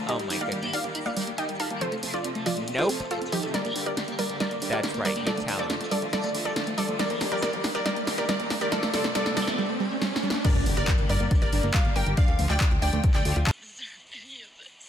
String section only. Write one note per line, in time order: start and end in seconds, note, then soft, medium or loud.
0.09 0.24 D#3 medium
0.09 0.24 G3 medium
0.09 0.24 A#3 medium
0.09 0.24 G4 medium
0.30 0.46 D#3 medium
0.30 0.46 G3 medium
0.30 0.46 A#3 medium
0.30 0.46 G4 medium
0.52 0.60 D#3 medium
0.52 0.60 G3 medium
0.52 0.60 A#3 medium
0.52 0.60 G4 medium
0.63 0.78 D#3 medium
0.63 0.78 G3 medium
0.63 0.78 A#3 medium
0.63 0.78 G4 medium
0.84 0.92 D#3 medium
0.84 0.92 G3 medium
0.84 0.92 A#3 medium
0.84 0.92 G4 medium
0.95 1.10 D#3 medium
0.95 1.10 G3 medium
0.95 1.10 A#3 medium
0.95 1.10 G4 medium
1.17 1.32 D#3 medium
1.17 1.32 G3 medium
1.17 1.32 A#3 medium
1.17 1.32 G4 medium
1.38 1.46 D#3 medium
1.38 1.46 G3 medium
1.38 1.46 A#3 medium
1.38 1.46 G4 medium
1.49 1.64 D#3 medium
1.49 1.64 G3 medium
1.49 1.64 A#3 medium
1.49 1.64 G4 medium
1.71 1.78 D#3 medium
1.71 1.78 G3 medium
1.71 1.78 A#3 medium
1.71 1.78 G4 medium
1.81 1.97 C3 medium
1.81 1.97 F3 medium
1.81 1.97 A3 medium
1.81 1.97 F4 medium
2.03 2.18 C3 medium
2.03 2.18 F3 medium
2.03 2.18 A3 medium
2.03 2.18 F4 medium
2.24 2.32 C3 medium
2.24 2.32 F3 medium
2.24 2.32 A3 medium
2.24 2.32 F4 medium
2.35 2.50 C3 medium
2.35 2.50 F3 medium
2.35 2.50 A3 medium
2.35 2.50 F4 medium
2.57 2.64 C3 medium
2.57 2.64 F3 medium
2.57 2.64 A3 medium
2.57 2.64 F4 medium
2.68 2.83 C3 medium
2.68 2.83 F3 medium
2.68 2.83 A3 medium
2.68 2.83 F4 medium
2.89 3.04 C3 medium
2.89 3.04 F3 medium
2.89 3.04 A3 medium
2.89 3.04 F4 medium
3.11 3.18 C3 medium
3.11 3.18 F3 medium
3.11 3.18 A3 medium
3.11 3.18 F4 medium
3.22 3.37 C3 medium
3.22 3.37 F3 medium
3.22 3.37 A3 medium
3.22 3.37 F4 medium
3.43 3.51 C3 medium
3.43 3.51 F3 medium
3.43 3.51 A3 medium
3.43 3.51 F4 medium
3.54 3.69 D3 medium
3.54 3.69 G3 medium
3.54 3.69 A#3 medium
3.54 3.69 G4 medium
3.75 3.91 D3 medium
3.75 3.91 G3 medium
3.75 3.91 A#3 medium
3.75 3.91 G4 medium
3.97 4.05 D3 medium
3.97 4.05 G3 medium
3.97 4.05 A#3 medium
3.97 4.05 G4 medium
4.08 4.23 D3 medium
4.08 4.23 G3 medium
4.08 4.23 A#3 medium
4.08 4.23 G4 medium
4.29 4.37 D3 medium
4.29 4.37 G3 medium
4.29 4.37 A#3 medium
4.29 4.37 G4 medium
4.40 4.55 D3 medium
4.40 4.55 G3 medium
4.40 4.55 A#3 medium
4.40 4.55 G4 medium
4.62 4.77 D3 medium
4.62 4.77 G3 medium
4.62 4.77 A#3 medium
4.62 4.77 G4 medium
4.83 4.91 D3 medium
4.83 4.91 G3 medium
4.83 4.91 A#3 medium
4.83 4.91 G4 medium
4.94 5.09 D3 medium
4.94 5.09 G3 medium
4.94 5.09 A#3 medium
4.94 5.09 G4 medium
5.16 5.23 D3 medium
5.16 5.23 G3 medium
5.16 5.23 A#3 medium
5.16 5.23 G4 medium
5.26 5.42 D3 medium
5.26 5.42 F3 medium
5.26 5.42 A3 medium
5.26 5.42 F4 medium
5.48 5.63 D3 medium
5.48 5.63 F3 medium
5.48 5.63 A3 medium
5.48 5.63 F4 medium
5.70 5.77 D3 medium
5.70 5.77 F3 medium
5.70 5.77 A3 medium
5.70 5.77 F4 medium
5.81 5.96 D3 medium
5.81 5.96 F3 medium
5.81 5.96 A3 loud
5.81 5.96 F4 medium
6.02 6.10 D3 medium
6.02 6.10 F3 medium
6.02 6.10 A3 medium
6.02 6.10 F4 medium
6.13 6.28 D3 medium
6.13 6.28 F3 medium
6.13 6.28 A3 medium
6.13 6.28 F4 medium
6.35 6.50 D3 medium
6.35 6.50 F3 medium
6.35 6.50 A3 medium
6.35 6.50 F4 medium
6.56 6.64 D3 medium
6.56 6.64 F3 medium
6.56 6.64 A3 medium
6.56 6.64 F4 medium
6.67 6.82 D3 medium
6.67 6.82 F3 medium
6.67 6.82 A3 medium
6.67 6.82 F4 medium
6.89 6.96 D3 medium
6.89 6.96 F3 medium
6.89 6.96 A3 medium
6.89 6.96 F4 medium
6.99 7.15 D#3 medium
6.99 7.15 G3 medium
6.99 7.15 A#3 medium
6.99 7.15 G4 medium
7.21 7.36 D#3 medium
7.21 7.36 G3 medium
7.21 7.36 A#3 medium
7.21 7.36 G4 medium
7.42 7.50 D#3 medium
7.42 7.50 G3 medium
7.42 7.50 A#3 medium
7.42 7.50 G4 medium
7.53 7.68 D#3 medium
7.53 7.68 G3 medium
7.53 7.68 A#3 medium
7.53 7.68 G4 medium
7.75 7.83 D#3 medium
7.75 7.83 G3 medium
7.75 7.83 A#3 medium
7.75 7.83 G4 medium
7.86 8.01 D#3 medium
7.86 8.01 G3 medium
7.86 8.01 A#3 medium
7.86 8.01 G4 medium
8.07 8.22 D#3 medium
8.07 8.22 G3 medium
8.07 8.22 A#3 medium
8.07 8.22 G4 medium
8.29 8.37 D#3 medium
8.29 8.37 G3 medium
8.29 8.37 A#3 medium
8.29 8.37 G4 medium
8.40 8.55 D#3 medium
8.40 8.55 G3 medium
8.40 8.55 A#3 medium
8.40 8.55 G4 medium
8.61 8.69 D#3 medium
8.61 8.69 G3 medium
8.61 8.69 A#3 medium
8.61 8.69 G4 medium
8.72 8.87 C3 medium
8.72 8.87 F3 medium
8.72 8.87 A3 medium
8.72 8.87 F4 medium
8.94 9.09 C3 medium
8.94 9.09 F3 medium
8.94 9.09 A3 medium
8.94 9.09 F4 medium
9.15 9.23 C3 medium
9.15 9.23 F3 medium
9.15 9.23 A3 medium
9.15 9.23 F4 medium
9.26 9.41 C3 loud
9.26 9.41 F3 loud
9.26 9.41 A3 medium
9.26 9.41 F4 loud
9.47 9.55 C3 medium
9.47 9.55 F3 medium
9.47 9.55 A3 medium
9.47 9.55 F4 medium
10.45 10.60 D3 medium
10.45 10.60 G3 medium
10.45 10.60 A#3 medium
10.45 10.60 G4 medium
10.66 10.81 D3 medium
10.66 10.81 G3 medium
10.66 10.81 A#3 medium
10.66 10.81 G4 medium
10.88 10.95 D3 medium
10.88 10.95 G3 medium
10.88 10.95 A#3 medium
10.88 10.95 G4 medium
10.98 11.14 D3 medium
10.98 11.14 G3 medium
10.98 11.14 A#3 medium
10.98 11.14 G4 medium
11.20 11.28 D3 medium
11.20 11.28 G3 medium
11.20 11.28 A#3 medium
11.20 11.28 G4 medium
11.31 11.46 D3 medium
11.31 11.46 G3 medium
11.31 11.46 A#3 medium
11.31 11.46 G4 medium
11.53 11.68 D3 medium
11.53 11.68 G3 medium
11.53 11.68 A#3 medium
11.53 11.68 G4 medium
11.74 11.82 D3 medium
11.74 11.82 G3 medium
11.74 11.82 A#3 medium
11.74 11.82 G4 medium
11.85 12.00 D3 medium
11.85 12.00 G3 medium
11.85 12.00 A#3 medium
11.85 12.00 G4 medium
12.07 12.14 D3 medium
12.07 12.14 G3 medium
12.07 12.14 A#3 medium
12.07 12.14 G4 medium
12.17 12.32 D3 medium
12.17 12.32 F3 medium
12.17 12.32 A3 medium
12.17 12.32 F4 medium
12.39 12.54 D3 medium
12.39 12.54 F3 medium
12.39 12.54 A3 medium
12.39 12.54 F4 medium
12.60 12.68 D3 medium
12.60 12.68 F3 medium
12.60 12.68 A3 medium
12.60 12.68 F4 medium
12.71 12.86 D3 medium
12.71 12.86 F3 loud
12.71 12.86 A3 medium
12.71 12.86 F4 medium
12.93 13.00 D3 medium
12.93 13.00 F3 medium
12.93 13.00 A3 medium
12.93 13.00 F4 medium
13.04 13.19 D3 medium
13.04 13.19 F3 medium
13.04 13.19 A3 medium
13.04 13.19 F4 medium
13.25 13.40 D3 medium
13.25 13.40 F3 medium
13.25 13.40 A3 medium
13.25 13.40 F4 medium
13.47 13.51 D3 medium
13.47 13.51 F3 medium
13.47 13.51 A3 medium
13.47 13.51 F4 medium